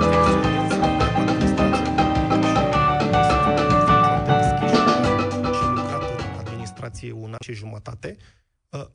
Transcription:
Already playing: E2 G#3
0.00 D4 E4 G#4 B4 D5, cross-stick
0.12 E4 G#4 B4 D5, ride
0.25 G3 C4 D#4 G#4 B4 D5, kick, cross-stick, ride
0.43 A1 A2 A4 C5 D#5 G5, kick, ride
0.57 C5 D#5 G5
0.70 G3 C4 D#4, muted cavaquinho stroke, cross-stick, ride
0.81 D#2 C5 D#5 G5, kick, ride
0.99 A1 A2 A4 C5 D#5 G5, kick, cross-stick, ride
1.15 G3 C4 D#4 C5 D#5 G5
1.27 A4 C5 D#5 G5, cross-stick, ride
1.38 D#2 G3 C4 D#4, kick, ride
1.57 D#2 A2 G3 C4 D#4 A4 C5 D#5 G5, kick, ride
1.72 C5 D#5 G5, cross-stick
1.85 muted cavaquinho stroke, ride
1.95 D#2 G3 C4 D#4 D#5 G5, kick, cross-stick, ride
2.00 C5
2.15 A1 A2, kick, ride
2.30 G3 C4 D#4 C5 D#5 G5, cross-stick
2.42 A4 C5 D#5 G5, ride
2.55 F#3 A3 D4 C5 D#5 G5, kick, cross-stick, ride
2.72 D2 D3 D4 A4 D5 F#5, kick, ride
2.88 A4 D5 F#5
3.00 F#3 A3 D4, muted cavaquinho stroke, cross-stick, ride
3.10 A1 D5 F#5, kick, ride
3.15 A4
3.29 D2 A2 D4 A4 D5 F#5, kick, cross-stick, ride
3.44 F#3 A3 D4 A4 D5 F#5
3.56 D4 A4 D5 F#5, cross-stick, ride
3.68 A1 F#3 A3, kick, ride
3.72 D4
3.87 A1 D3 F#3 A3 D4 A4 D5 F#5, kick, high tom
4.03 A4 D5 F#5
4.15 muted cavaquinho stroke, kick
4.28 A1 F#3 A3 D4 A4 D5 F#5, mid tom
4.45 G#1, kick
4.61 F#3 A3 D4 A4 D5 F#5
4.73 D4 A4 D5 F#5, snare
4.86 E3 B3 D4 A4 D5 F#5, snare
5.03 G1 G2 E4 G4 B4 D5, kick, cross-stick, closed hi-hat
5.19 G4 B4 D5, cross-stick
5.31 E3 B3 D4, muted cavaquinho stroke, closed hi-hat
5.43 G4 B4 D5, kick, cross-stick
5.61 G1 D3 E3 B3 D4, kick, closed hi-hat
5.76 E3 B3 D4 G4 B4 D5, cross-stick, closed hi-hat
5.88 E4 G4 B4 D5, closed hi-hat
6.01 G4 B4 D5, kick, cross-stick
6.18 F#1 F#2 E3 A#3 C#4 E4 A#4 C#5 F#5, kick, cross-stick, closed hi-hat
6.34 muted cavaquinho stroke, closed hi-hat
6.45 E3 A#3 C#4 E4 A#4 C#5 F#5, cross-stick, closed hi-hat
6.57 F#2 C#5 F#5, kick, closed hi-hat
6.61 A#4
6.76 F#2 C#3, kick, cross-stick, closed hi-hat
6.92 A#4 C#5 F#5
7.04 E3 A#3 C#4 E4 A#4 C#5 F#5, closed hi-hat
7.15 C#2 F#5, kick, cross-stick, closed hi-hat
7.19 A#4 C#5

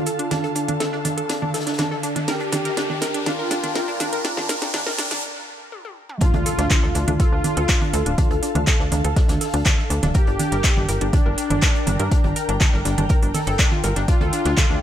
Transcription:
Already playing: D3 D4 F4 A4 F5 A5, riser
0.06 A4, closed hi-hat, open hi-hat
0.19 D4, closed hi-hat
0.31 D4, snare, closed hi-hat, low conga
0.44 A4, closed hi-hat
0.55 D4, closed hi-hat, open hi-hat
0.68 D4, closed hi-hat, low conga
0.80 A4, snare, closed hi-hat
0.92 D4, snare
1.04 D4, snare, closed hi-hat, open hi-hat, low conga
1.18 A4, closed hi-hat
1.29 D4, snare, closed hi-hat
1.42 D4, low conga
1.54 A4, snare, closed hi-hat, open hi-hat
1.60 snare, closed hi-hat
1.67 D4, snare, closed hi-hat
1.72 snare, closed hi-hat
1.78 D4, snare, closed hi-hat, low conga
1.91 A4, snare
2.03 D4, closed hi-hat, open hi-hat
2.16 D4, snare, closed hi-hat, low conga
2.28 G4 A#4, snare, closed hi-hat
2.37 D4 A#4, closed hi-hat
2.52 D4 G5, snare, closed hi-hat, open hi-hat, low conga
2.65 A#4, snare, closed hi-hat
2.77 D4, snare, closed hi-hat
2.90 D4, snare, low conga
3.01 A#4, snare, closed hi-hat, open hi-hat
3.14 D4, snare, closed hi-hat
3.19 A#5
3.26 D4 F4, snare, closed hi-hat, low conga
3.39 A#4
3.51 D4, snare, open hi-hat
3.64 D4, closed hi-hat, low conga
3.75 A#4, snare, closed hi-hat
3.88 D4, closed hi-hat
4.00 D4, snare, open hi-hat, low conga
4.13 A#4, closed hi-hat
4.24 D4, snare, closed hi-hat
4.37 D4, snare, closed hi-hat, low conga
4.49 A#4, snare, closed hi-hat, open hi-hat
4.62 D4, snare, closed hi-hat
4.74 D4, snare, closed hi-hat, low conga
4.86 A#4, snare
4.98 D4, snare, open hi-hat
5.11 D4, snare, closed hi-hat, low conga
5.72 high tom
5.85 high tom
6.09 mid tom
6.21 D4 F4, kick, closed hi-hat, impact
6.34 D2 D4, closed hi-hat, low conga
6.44 A4 F5, closed hi-hat, open hi-hat
6.50 A4
6.58 D2 D4, snare, closed hi-hat
6.70 D4, kick, snare, clap, closed hi-hat, low conga
6.83 D2 A4, snare
6.95 D2 D4, closed hi-hat, open hi-hat
7.08 D2 D4 A5, closed hi-hat, low conga
7.20 F4 A4, kick, closed hi-hat
7.32 D2 D4
7.44 D4, closed hi-hat, open hi-hat, low conga
7.57 D2 A4, closed hi-hat
7.69 D4, kick, snare, clap, closed hi-hat
7.82 D4, closed hi-hat, low conga
7.93 D2 A4, closed hi-hat, open hi-hat
8.06 D1 D4, closed hi-hat
8.18 D4, kick, closed hi-hat, low conga
8.31 D2 A4, closed hi-hat
8.43 D4, closed hi-hat, open hi-hat
8.55 D2 D4, closed hi-hat, low conga
8.67 A4, kick, snare, clap, closed hi-hat
8.80 D2 D4, snare
8.92 D2 D4, snare, closed hi-hat, open hi-hat, low conga
9.04 D2 A4, closed hi-hat
9.16 D4, kick, snare, closed hi-hat
9.28 D2 D4, snare, closed hi-hat, open hi-hat, low conga
9.41 A4, snare, open hi-hat
9.54 D2 D4, closed hi-hat
9.66 D4, kick, snare, clap, closed hi-hat, low conga
9.78 A4, snare
9.90 D2 D4, closed hi-hat, open hi-hat
10.03 D1 D4, snare, closed hi-hat, low conga
10.14 G4 A#4, kick, closed hi-hat
10.20 A#4
10.27 G1 D4, closed hi-hat
10.38 D4 G5, closed hi-hat, open hi-hat, low conga
10.52 G1 A#4, snare, closed hi-hat
10.63 D4, kick, snare, clap, closed hi-hat
10.77 G1 D4, snare, low conga
10.89 G1 A#4, closed hi-hat, open hi-hat
11.01 G1 D4, closed hi-hat
11.13 D4, kick, closed hi-hat, low conga
11.19 A#5
11.26 G1 A#4
11.38 D4, closed hi-hat, open hi-hat
11.50 G1 D4, closed hi-hat, low conga
11.62 A#4, kick, snare, clap, closed hi-hat
11.75 D4, closed hi-hat
11.87 G1 D4, closed hi-hat, open hi-hat, low conga
12.00 G2 A#4, closed hi-hat
12.12 D4, kick, closed hi-hat
12.24 G1 D4, closed hi-hat, low conga
12.36 A#4, closed hi-hat, open hi-hat
12.49 G1 D4, closed hi-hat
12.60 D4, kick, snare, clap, closed hi-hat, low conga
12.73 G1 A#4, snare
12.85 G1 D4, snare, closed hi-hat, open hi-hat
12.98 G1 D4, closed hi-hat, low conga
13.09 A#4, kick, closed hi-hat
13.22 G1 D4, open hi-hat
13.34 A4, snare, open hi-hat, low conga
13.47 G1 A4, closed hi-hat
13.59 D4, kick, snare, clap, closed hi-hat
13.72 F4, snare, low conga
13.84 G1 A#4, closed hi-hat, open hi-hat
13.96 G1 D4, snare, closed hi-hat
14.08 D4 F4, kick, closed hi-hat
14.16 A4
14.21 D2 A4, closed hi-hat, low conga
14.33 D4, closed hi-hat, open hi-hat
14.45 D2 D4, snare, closed hi-hat
14.57 A4, kick, snare, clap, closed hi-hat, low conga
14.70 D2 D4, snare

